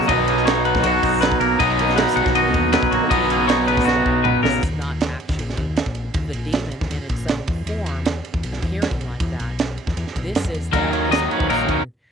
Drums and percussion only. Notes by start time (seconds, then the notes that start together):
0.09 kick, ride
0.28 ride
0.47 snare, ride
0.65 ride
0.75 kick, snare
0.84 ride
1.03 kick, ride
1.22 snare, ride
1.32 kick
1.41 ride
1.60 kick, ride
1.79 ride
1.90 snare
1.98 snare, ride
2.17 ride
2.26 kick, snare
2.35 ride
2.54 kick, ride
2.73 snare, ride
2.83 kick
2.92 ride
3.11 kick, ride
3.30 ride
3.49 snare, ride
3.68 ride
3.77 kick, snare
3.88 snare
4.06 kick
4.25 mid tom
4.45 snare
4.63 kick, ride
4.82 ride
5.01 snare, ride
5.20 ride
5.29 kick, snare
5.39 ride
5.50 snare
5.57 kick, ride
5.76 snare, ride
5.86 kick
5.95 ride
6.14 kick, ride
6.33 ride
6.53 snare, ride
6.64 snare
6.72 ride
6.81 kick, snare
6.91 ride
7.09 kick, ride
7.28 snare, ride
7.47 kick, ride
7.67 ride
7.86 ride
8.05 snare, ride
8.25 ride
8.34 kick
8.43 ride
8.53 snare
8.62 kick, ride
8.82 snare, ride
8.91 kick
9.01 ride
9.20 kick, ride
9.40 ride
9.59 snare, ride
9.78 ride
9.87 kick, snare
9.97 ride
10.07 snare
10.16 kick, ride
10.35 snare, ride
10.45 kick
10.54 ride
10.73 kick, ride
10.93 ride
11.12 snare, ride
11.31 ride
11.40 kick
11.50 ride
11.68 kick, ride